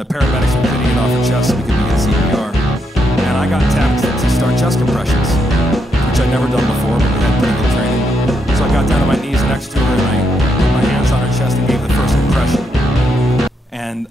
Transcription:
0.20 picked electric bass C#1, overdriven electric guitar C#2, tonewheel organ E4 G#4 C#5, kick, open hi-hat
0.42 picked electric bass B1, overdriven electric guitar B2, kick, open hi-hat
0.63 picked electric bass C#1, overdriven electric guitar C#2, snare, open hi-hat
0.84 picked electric bass B1, overdriven electric guitar B2, kick, open hi-hat
1.05 open hi-hat
1.27 open hi-hat
1.48 picked electric bass C#1, overdriven electric guitar C#2, snare, open hi-hat
1.69 picked electric bass C#1, overdriven electric guitar C#2, kick, open hi-hat
1.90 kick, open hi-hat
2.11 picked electric bass E1, overdriven electric guitar E2, kick, open hi-hat
2.32 snare, open hi-hat
2.54 picked electric bass C#1, overdriven electric guitar C#2, kick, open hi-hat
2.75 muted picked electric bass stroke, muted overdriven electric guitar stroke, open hi-hat
2.96 picked electric bass B1, overdriven electric guitar B2, kick, open hi-hat
3.17 picked electric bass F#1, overdriven electric guitar F#2, snare, open hi-hat
3.39 open hi-hat
3.60 picked electric bass C#1, overdriven electric guitar C#2, tonewheel organ E4 G#4 C#5, kick, open hi-hat
3.81 picked electric bass B1, overdriven electric guitar B2, kick, snare, open hi-hat
4.02 picked electric bass C#1, overdriven electric guitar C#2, snare, open hi-hat
4.23 picked electric bass B1, overdriven electric guitar B2, kick, open hi-hat
4.45 open hi-hat
4.66 open hi-hat
4.86 picked electric bass C#1, overdriven electric guitar C#2, snare, open hi-hat
5.08 picked electric bass C#1, overdriven electric guitar C#2, kick, open hi-hat
5.29 kick, open hi-hat
5.50 picked electric bass E1, overdriven electric guitar E2, kick, snare, open hi-hat
5.72 snare, open hi-hat
5.93 picked electric bass C#1, overdriven electric guitar C#2, kick, open hi-hat
6.14 picked electric bass B1, overdriven electric guitar B2, kick, open hi-hat
6.36 open hi-hat
6.57 picked electric bass C#1, overdriven electric guitar C#2, snare, open hi-hat
6.78 open hi-hat
6.99 picked electric bass C#1, overdriven electric guitar C#2, tonewheel organ C#4 E4 G#4, kick, open hi-hat
7.21 picked electric bass B1, overdriven electric guitar B2, kick, open hi-hat
7.42 picked electric bass C#1, overdriven electric guitar C#2, snare, open hi-hat
7.63 picked electric bass B1, overdriven electric guitar B2, kick, open hi-hat
7.85 open hi-hat
8.06 open hi-hat
8.26 picked electric bass C#1, overdriven electric guitar C#2, snare, open hi-hat
8.48 picked electric bass C#1, overdriven electric guitar C#2, kick, open hi-hat
8.60 snare
8.70 kick, open hi-hat
8.90 picked electric bass E1, overdriven electric guitar E2, kick, open hi-hat
9.12 snare, open hi-hat
9.33 picked electric bass C#1, overdriven electric guitar C#2, kick, open hi-hat
9.54 muted picked electric bass stroke, muted overdriven electric guitar stroke, open hi-hat
9.76 picked electric bass B1, overdriven electric guitar B2, kick, open hi-hat
9.97 picked electric bass F#1, overdriven electric guitar F#2, snare, open hi-hat
10.18 open hi-hat
10.29 snare
10.39 picked electric bass C#1, overdriven electric guitar C#2, tonewheel organ G#3 C#4 E4, kick, open hi-hat
10.60 picked electric bass B1, overdriven electric guitar B2, kick, snare, open hi-hat
10.81 picked electric bass C#1, overdriven electric guitar C#2, snare, open hi-hat
11.03 picked electric bass B1, overdriven electric guitar B2, kick, open hi-hat
11.25 open hi-hat
11.46 open hi-hat
11.68 picked electric bass C#1, overdriven electric guitar C#2, snare, open hi-hat
11.89 picked electric bass C#1, overdriven electric guitar C#2, kick, open hi-hat
12.11 kick, open hi-hat
12.32 picked electric bass E1, overdriven electric guitar E2, kick, open hi-hat
12.53 snare, open hi-hat
12.74 picked electric bass C#1, overdriven electric guitar C#2, kick, open hi-hat
12.95 picked electric bass B1, overdriven electric guitar B2, kick, open hi-hat
13.17 open hi-hat
13.38 picked electric bass C#1, overdriven electric guitar C#2, snare, open hi-hat

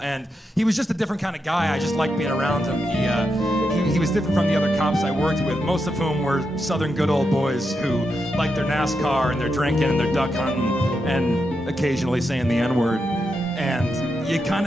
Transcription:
1.58 grand piano G2, cello A#3, violin A#4
1.81 grand piano A#3
2.04 grand piano D4
2.26 grand piano G4, violin D#5
2.49 grand piano A#1, violin D5
2.71 grand piano D4 F4, violin F5
2.93 grand piano C2, cello A3, violin D#5
3.17 grand piano A3, violin D5
3.39 grand piano D#4, violin C5
3.62 grand piano A4
3.70 violin D5
3.78 violin C5
3.84 grand piano D2, cello F#3, violin A#4
3.97 violin C5
4.06 grand piano D4 F#4
4.28 grand piano G2, cello G3, violin D5
4.50 grand piano A#3
4.73 grand piano D4
4.94 grand piano G4, violin G5
5.06 violin F5
5.16 grand piano D#2, cello G3, violin D#5
5.40 grand piano C4 G4
5.51 violin C5
5.61 grand piano D2, cello F#3, violin A4
5.86 grand piano A3
6.08 grand piano D4
6.31 grand piano F#4
6.54 grand piano A3
6.76 grand piano A2
6.98 grand piano G2, cello G3, violin A#4
7.22 grand piano G3
7.44 grand piano D4
7.66 grand piano A#4, violin D#5
7.89 grand piano A#1, cello F3, violin D5
8.11 grand piano D4 A#4, violin F5
8.33 grand piano C2, cello D#3, violin D#5
8.56 grand piano A3, violin D5
8.77 grand piano D#4, violin C5
9.00 grand piano A4
9.22 grand piano D2, cello D3
9.44 grand piano D4 A4
9.66 grand piano D#2, cello C3, violin A#4
9.89 grand piano G3
10.12 grand piano C4
10.34 grand piano C5, violin D#5
10.47 violin D5
10.57 grand piano G3, violin C5
10.81 grand piano A#2
10.92 violin A#4
11.04 grand piano F2, violin A#4
11.28 grand piano F3
11.51 grand piano C4, violin A4
11.74 grand piano C5
11.97 grand piano F3
12.20 grand piano C3
12.43 grand piano A#2, cello D3, violin D5
12.66 grand piano D4
12.88 cello G3, grand piano A#3, violin G5
13.12 grand piano F3
13.34 cello F3, violin F5
13.57 grand piano D4
13.79 grand piano A#2, cello D#3, violin D#5
14.02 grand piano C4
14.24 cello D3, grand piano A#3, violin D5
14.47 grand piano G3

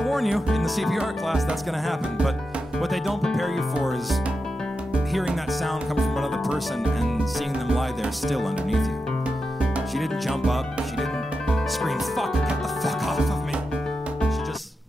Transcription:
Already playing: kora E4 B4
0.00 kora D3
0.12 kora A4
0.32 djembe slap
0.47 kora A3 G4, djembe slap, djembe bass
0.67 kora E4
0.83 kora G2
1.00 kora E5, djembe slap
1.17 kora D5
1.34 kora D3, djembe slap, djembe tone, djembe bass
1.50 djembe slap
1.85 kora D3
2.04 kora G4, djembe slap
2.19 kora D3, djembe bass
2.39 kora B4
2.55 djembe slap
2.73 kora D3, djembe tone
2.90 kora A4
3.07 djembe slap
3.24 kora A3 G4, djembe slap
3.42 kora E4
3.57 kora C3
3.76 kora A4, djembe slap
3.91 kora G4
4.09 kora G3, djembe slap, djembe tone, djembe bass
4.25 kora E4, djembe slap
4.45 kora E4
4.60 kora G3
4.79 djembe slap
4.94 kora D3, djembe bass
5.13 kora B4
5.28 djembe slap
5.47 kora D3, djembe tone
5.63 kora A4
5.81 djembe slap
5.97 kora A3 G4, djembe bass
6.16 kora E4
6.32 kora G2
6.51 kora E5, djembe slap
6.66 kora D5
6.85 kora D3, djembe tone, djembe bass
7.01 kora B4, djembe bass
7.19 kora B4, djembe bass
7.35 kora D3, djembe slap
7.54 kora G4, djembe slap
7.69 kora D3, djembe bass
7.88 kora B4
8.04 djembe slap
8.23 kora D3, djembe tone
8.39 kora A4
8.58 djembe slap
8.73 kora A3 G4, djembe slap, djembe bass
9.07 kora C3
9.26 kora A4, djembe slap
9.42 kora G4
9.60 kora G3, djembe slap, djembe tone, djembe bass
9.76 kora E4, djembe slap
9.95 kora E4
10.10 kora G3
10.29 kora C4, djembe slap
10.44 kora D3, djembe bass
10.54 kora E5
10.63 kora F#5
10.72 kora G5
10.78 kora F#5, djembe slap
10.89 kora E5
10.97 kora D3 D5, djembe tone
11.05 kora C5
11.13 kora D5
11.23 kora E5
11.32 kora D5, djembe slap
11.40 kora C5
11.47 kora A3 B4, djembe slap, djembe bass
11.57 kora C5
11.66 kora D5
11.73 kora C5
11.81 kora G2 B4
11.90 kora C5
11.99 kora B4, djembe slap
12.08 kora A4
12.16 kora G4
12.25 kora F#4
12.34 kora D3 G4, djembe slap, djembe tone, djembe bass
12.43 kora A4
12.50 kora G4, djembe slap
12.60 kora F#4
12.69 kora G4
12.76 kora A4
12.84 kora D3 G4
12.93 kora F#4
13.02 kora E4, djembe slap
13.10 kora D4
13.17 kora D3, djembe bass
13.53 djembe slap
13.71 kora D3, djembe tone
13.86 kora A4
14.06 djembe slap
14.20 kora A3 G4, djembe slap, djembe bass
14.39 kora E4
14.55 kora C3

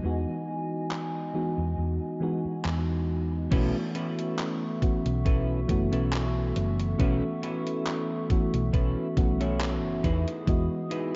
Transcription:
Already playing: fm electric piano E3 G#3 B3 D#4 F#4, ambient pad E3 D#5 G#5
0.03 fingered electric bass E2, fm electric piano E3 G#3 B3 D#4 F#4
0.91 clap
1.34 fm electric piano E3 G#3 B3 D#4 F#4
1.58 fingered electric bass E2
1.78 fingered electric bass E2
2.20 fm electric piano E3 G#3 B3 D#4 F#4
2.45 muted fingered electric bass stroke
2.65 fingered electric bass E2, clap
3.50 fingered electric bass B1, fm electric piano E3 A3 B3 C#4 F#4, clean electric guitar C#4 E4 A4 B4, ambient pad A4 E5 C#6, kick, closed hi-hat, crash
3.95 clean electric guitar C#4 E4 A4 B4, closed hi-hat
4.19 closed hi-hat
4.39 clap, closed hi-hat
4.82 fm electric piano E3 A3 B3 C#4 F#4, kick, closed hi-hat
5.06 fingered electric bass B1, closed hi-hat
5.25 clean electric guitar C#4 E4 A4 B4, kick, closed hi-hat
5.68 fingered electric bass F#1, fm electric piano E3 A3 B3 C#4 F#4, kick, closed hi-hat
5.92 fingered electric bass B1, clean electric guitar C#4 E4 A4 B4, closed hi-hat
6.13 clap, closed hi-hat
6.55 fingered electric bass F#1, muted clean electric guitar stroke, closed hi-hat
6.80 closed hi-hat
6.98 fingered electric bass B1, fm electric piano E3 A3 B3 C#4 F#4, clean electric guitar C#4 E4 A4 B4, kick, closed hi-hat
7.42 clean electric guitar C#4 E4 A4 B4, closed hi-hat
7.67 closed hi-hat
7.87 clap, closed hi-hat
8.30 fm electric piano E3 A3 B3 C#4 F#4, kick, closed hi-hat
8.54 fingered electric bass B1, closed hi-hat
8.73 fingered electric bass B1, clean electric guitar C#4 E4 A4 B4, kick, closed hi-hat
9.16 fingered electric bass B1, fm electric piano E3 A3 B3 C#4 F#4, kick, closed hi-hat
9.40 clean electric guitar C#4 E4 A4 C#5, closed hi-hat
9.61 clap, closed hi-hat
9.84 fingered electric bass F#1
10.03 fingered electric bass E2, clean electric guitar D#4 E4 G#4 B4, ambient pad G#4 D#6, kick, closed hi-hat
10.28 closed hi-hat
10.46 fingered electric bass E2, fm electric piano E3 G#3 B3 F#4 D#5, kick, closed hi-hat
10.90 clean electric guitar D#4 E4 G#4 B4, closed hi-hat

